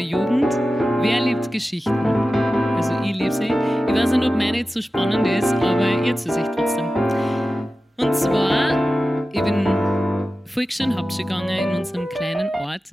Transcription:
0.13 0.33 B2 medium
0.13 0.33 C#4 medium
0.13 0.33 D4 medium
0.13 0.33 F#4 medium
0.13 0.33 A4 medium
0.42 0.80 B2 medium
0.42 0.80 C#4 medium
0.42 0.78 D4 medium
0.42 0.80 F#4 medium
0.42 0.78 G#4 loud
0.80 1.41 A#2 medium
0.80 1.41 C4 medium
0.80 1.41 D4 medium
0.80 1.41 F4 medium
0.80 1.41 G#4 medium
1.86 1.99 A2 medium
1.86 2.00 B3 medium
1.86 2.00 C4 medium
1.86 2.00 E4 medium
1.86 2.00 G4 medium
2.05 2.12 A2 medium
2.05 2.12 B3 medium
2.05 2.11 C4 medium
2.05 2.12 E4 medium
2.05 2.12 A4 medium
2.15 2.28 A2 medium
2.15 2.28 B3 medium
2.15 2.28 C4 medium
2.15 2.28 E4 medium
2.15 2.28 G4 medium
2.33 2.47 A2 loud
2.33 2.47 B3 medium
2.33 2.47 C4 medium
2.33 2.47 E4 medium
2.33 2.47 G4 loud
2.53 3.00 A2 medium
2.53 3.00 B3 medium
2.53 3.00 C4 medium
2.53 3.00 E4 medium
2.53 3.00 G4 loud
3.20 3.40 C3 medium
3.20 3.40 A#3 medium
3.20 3.40 D4 medium
3.20 3.41 D#4 medium
3.20 3.41 G4 medium
3.49 3.88 C3 medium
3.49 3.88 A#3 medium
3.49 3.86 D4 medium
3.49 3.86 D#4 medium
3.49 3.88 A4 loud
3.88 4.49 F2 medium
3.88 4.49 A3 medium
3.88 4.49 C4 medium
3.88 4.49 D4 medium
3.88 4.49 D#4 medium
3.88 4.49 G4 loud
4.94 5.07 A#2 medium
4.94 5.07 C4 medium
4.94 5.07 D4 medium
4.94 5.07 F4 medium
4.94 5.07 G4 medium
5.13 5.20 A#2 medium
5.13 5.20 C4 medium
5.13 5.20 D4 medium
5.13 5.20 F4 medium
5.13 5.20 A4 loud
5.23 5.36 A#2 medium
5.23 5.36 C4 medium
5.23 5.36 D4 medium
5.23 5.36 F4 medium
5.23 5.36 G4 medium
5.42 5.55 A#2 medium
5.42 5.55 C4 medium
5.42 5.55 D4 medium
5.42 5.55 F4 medium
5.42 5.55 G4 loud
5.61 6.08 A#2 loud
5.61 6.08 C4 medium
5.61 6.08 D4 medium
5.61 6.08 F4 medium
5.61 6.08 A4 loud
6.28 6.48 A#3 medium
6.28 6.48 D4 medium
6.28 6.49 E4 medium
6.28 6.49 G4 medium
6.57 6.96 A#3 medium
6.57 6.96 D4 medium
6.57 6.96 E4 medium
6.57 6.96 A#4 loud
6.95 7.57 A2 medium
6.95 7.57 C4 medium
6.95 7.57 C#4 medium
6.95 7.57 F4 medium
6.95 7.57 G4 medium
8.01 8.15 D3 medium
8.01 8.15 C4 medium
8.01 8.15 E4 medium
8.01 8.15 F4 medium
8.01 8.15 A4 medium
8.21 8.28 D3 medium
8.21 8.28 C4 medium
8.21 8.28 E4 medium
8.21 8.28 F4 medium
8.21 8.28 C5 medium
8.30 8.44 D3 medium
8.30 8.44 C4 medium
8.30 8.44 E4 medium
8.30 8.44 F4 medium
8.30 8.44 A4 loud
8.50 8.63 D3 loud
8.50 8.63 C4 medium
8.50 8.63 E4 medium
8.50 8.63 F4 medium
8.50 8.63 A4 loud
8.69 9.16 D3 medium
8.69 9.16 C4 medium
8.69 9.16 E4 medium
8.69 9.16 F4 medium
8.69 9.16 A4 loud
9.36 9.56 G2 medium
9.36 9.56 B3 medium
9.36 9.56 D4 medium
9.36 9.56 E4 medium
9.36 9.56 F4 medium
9.36 9.56 A4 medium
9.65 10.19 G2 medium
9.65 10.19 B3 medium
9.65 10.19 D4 medium
9.65 10.19 E4 medium
9.65 10.19 F4 medium
9.65 10.19 A4 medium
10.80 11.56 G2 soft
10.80 11.57 E3 soft
10.80 11.57 B3 medium
11.39 11.57 C#5 medium
11.58 11.75 G2 soft
11.58 11.75 E3 soft
11.58 11.75 B3 medium
11.58 11.76 D5 medium
11.78 11.96 G4 medium
11.96 12.15 B4 medium
12.15 12.34 D5 medium
12.35 12.53 D#5 medium
12.54 12.65 F5 medium

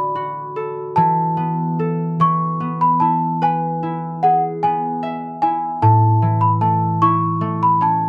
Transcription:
0.00 1.00 D3 medium
0.00 2.29 A3 medium
0.00 0.78 E4 medium
0.00 0.15 F#4 medium
0.00 1.60 D5 medium
0.00 0.91 B5 medium
0.15 2.59 F#4 medium
0.56 1.79 A4 soft
0.96 2.19 E3 medium
0.96 2.14 A5 medium
1.37 2.60 B3 medium
1.79 3.99 A4 soft
2.20 5.88 E3 medium
2.20 2.77 C#6 medium
2.60 4.63 B3 soft
2.81 3.02 B5 medium
3.00 3.82 E4 soft
3.00 3.42 A5 medium
3.42 5.47 B4 medium
3.42 4.26 G#5 medium
3.83 5.42 E4 soft
4.23 5.88 G#4 soft
4.23 4.41 F#5 medium
4.63 7.74 B3 medium
4.63 5.41 G#5 medium
5.03 6.75 E5 medium
5.42 7.02 E4 medium
5.42 5.80 G#5 medium
5.82 8.08 A2 medium
5.82 6.44 A5 medium
6.22 8.08 E3 medium
6.41 6.50 B5 medium
6.61 7.41 A3 soft
6.61 7.03 A5 medium
7.02 8.08 E4 medium
7.02 7.63 C#6 medium
7.41 8.08 A3 medium
7.63 7.81 B5 medium
7.81 8.08 C#4 medium
7.81 8.08 A5 medium

